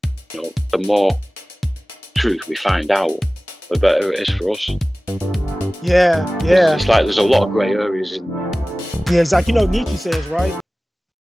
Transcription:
<<
  \new Staff \with { instrumentName = "Analog polysynth" } { \time 4/4 \key d \dorian \tempo 4 = 113 r1 | r1 | r4. r16 <g b d' f' a'>16 <g b d' f' a'>8 r4 <g b d' f' a'>8~ | <g b d' f' a'>4.~ <g b d' f' a'>16 <g b d' f' a'>16 <g b d' f' a'>8 r4 <f c' d' e' a'>8~ |
<f c' d' e' a'>8 r4 r16 <f c' d' e' a'>16 <f c' d' e' a'>8 r4 <f c' d' e' a'>8 | }
  \new Staff \with { instrumentName = "Analog synth bass" } { \clef bass \time 4/4 \key d \dorian r1 | r1 | g,16 r8 g,,16 r8 g,16 g,16 g,,16 r16 g,16 r8. g,16 r16 | g,16 r8 g,,16 r8 g,16 g,16 r2 |
d,16 r8 d,,16 r8 d,16 d,16 d,,16 r16 d,16 r8. d,16 r16 | }
  \new DrumStaff \with { instrumentName = "Drums" } \drummode { \time 4/4 <hh bd>16 hh16 hh16 hh16 <hh bd>16 hh16 hh16 hh16 <hh bd>16 hh16 hh16 hh16 <hh bd>16 hh16 hh16 hh16 | <hh bd>16 hh16 hh16 hh16 <hh bd>16 hh16 hh16 hh16 <hh bd>16 hh16 hh16 hh16 <hh bd>16 hh16 hh16 hh16 | <hh bd>16 hh16 hh16 hh16 <hh bd>16 hh16 hh16 hh16 <hh bd>16 hh16 hh16 hh16 <hh bd>16 hh16 hh16 hh16 | <hh bd>16 hh16 hh16 hh16 <hh bd>16 hh16 hh16 hh16 r4 r4 |
<hh bd>16 hh16 hho16 hh16 <hc hh bd>16 hh16 hho16 hh16 <hh bd>16 hh16 hho16 hh16 <hc hh bd>16 hh16 hho16 hh16 | }
>>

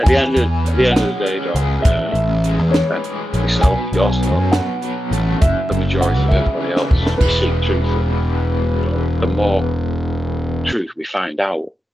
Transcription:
<<
  \new Staff \with { instrumentName = "Upright piano" } { \time 6/8 \key e \major \tempo 4. = 67 gis''4 r8 fis''4. | e''8 e''4 cis''4 r8 | gis''4. fis''4. | e''4 fis''8 e''4 r8 |
b'2.~ | b'2. | }
  \new Staff \with { instrumentName = "Overdriven electric guitar" } { \clef bass \time 6/8 \key e \major e4 cis'8 gis8 cis'8 gis'8 | a,4 gis8 e8 gis8 cis'8 | b,4 fis8 b,8 fis8 a8 | fis,4 e8 cis8 e8 a8 |
<e gis b e'>2.~ | <e gis b e'>2. | }
  \new Staff \with { instrumentName = "Picked electric bass" } { \clef bass \time 6/8 \key e \major e,16 r16 e,8. b,,8 r8. cis,8 | a,,16 r16 a,,8. e,8 r8. ais,,8 | b,,16 r16 b,,8. fis,8 r8. a,,8 | fis,,16 r16 fis,,8. cis,8 r8. e,,8 |
e,,2.~ | e,,2. | }
  \new DrumStaff \with { instrumentName = "Drums" } \drummode { \time 6/8 <hh bd>8 hh8 hh8 <hh sn>8 hh8 hh8 | <hh bd>8 hh8 hh8 <hh sn>8 hh8 hh8 | <hh bd>8 hh8 hh8 <hh sn>8 hh8 hh8 | <hh bd>8 hh8 hh8 bd16 bd8 sn16 bd16 sn16 |
<cymc bd>4. r4. | r4. r4. | }
>>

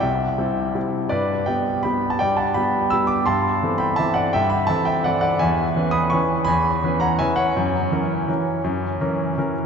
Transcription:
\new Staff \with { instrumentName = "Grand piano" } { \time 3/4 \key a \dorian \tempo 4 = 167 << { <e'' g''>2 r4 | <b' d''>4 <d'' g''>4 <g'' b''>8. a''16 | <d'' g''>8 <fis'' a''>8 <g'' b''>4 <b'' e'''>8 <b'' d'''>8 | <a'' c'''>4. <g'' b''>8 <e'' a''>8 <d'' fis''>8 |
<e'' g''>8 <g'' b''>8 <e'' a''>8 <e'' g''>8 <d'' fis''>8 <d'' fis''>8 | \key cis \dorian <e'' gis''>4. <b'' dis'''>8 <gis'' cis'''>4 | <gis'' b''>4. <fis'' ais''>8 <e'' gis''>8 <cis'' fis''>8~ | <cis'' fis''>2.~ |
<cis'' fis''>2~ <cis'' fis''>8 r8 | } \\ { c,4 <g c' e'>4 <g c' e'>4 | g,4 <g b g'>4 <g b g'>4 | g,4 <g b g'>4 <g b g'>4 | g,4 <e c' a'>4 <e c' a'>4 |
g,4 <e c' a'>4 <e c' a'>4 | e,4 <e cis' b'>4 <e cis' b'>4 | e,4 <e cis' b'>4 <e cis' b'>4 | fis,4 <e cis' ais'>4 <e cis' ais'>4 |
fis,4 <e cis' ais'>4 <e cis' ais'>4 | } >> }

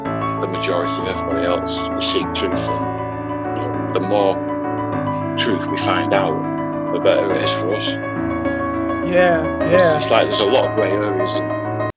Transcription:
<<
  \new Staff \with { instrumentName = "Grand piano" } { \time 4/4 \key b \dorian \tempo 4 = 101 e''16 <e'' cis'''>16 a'16 <e'' cis'''>16 e''16 <e'' cis'''>16 a'16 <e'' cis'''>16 e''16 <e'' cis'''>16 a'16 <e'' cis'''>16 e''16 <e'' cis'''>16 a'16 <e'' cis'''>16 | d''16 <d'' b''>16 fis'16 <d'' b''>16 d''16 <d'' b''>16 fis'16 <d'' b''>16 d''16 <d'' b''>16 fis'16 <d'' b''>16 d''16 <d'' b''>16 fis'16 <d'' b''>16 | d''16 <d'' b''>16 e'16 <d'' b''>16 d''16 <d'' b''>16 e'16 <d'' b''>16 d''16 <d'' b''>16 e'16 <d'' b''>16 d''16 <d'' b''>16 e'16 <d'' b''>16 | cis''16 <cis'' cis'''>16 e'16 <cis'' cis'''>16 cis''16 <cis'' cis'''>16 e'16 <cis'' cis'''>16 cis''16 <cis'' cis'''>16 e'16 <cis'' cis'''>16 cis''16 <cis'' cis'''>16 e'16 <cis'' cis'''>16 |
ees''16 <ees'' c'''>16 fis'16 <ees'' c'''>16 ees''16 <ees'' c'''>16 fis'16 <ees'' c'''>16 ees''16 <ees'' c'''>16 fis'16 <ees'' c'''>16 ees''16 <ees'' c'''>16 fis'16 <ees'' c'''>16 | }
  \new Staff \with { instrumentName = "Grand piano" } { \clef bass \time 4/4 \key b \dorian a,,4 cis'8 e,8 cis'4 cis'8 e,8 | a,,4 d'8 a,8 a,,4 d'8 a,8 | gis,,4 d'8 gis,8 gis,,4 d'8 gis,8 | a,,4 cis'8 e,8 cis'4 cis'8 e,8 |
a,,4 ees'8 a,8 ees'4 ees'8 a,8 | }
>>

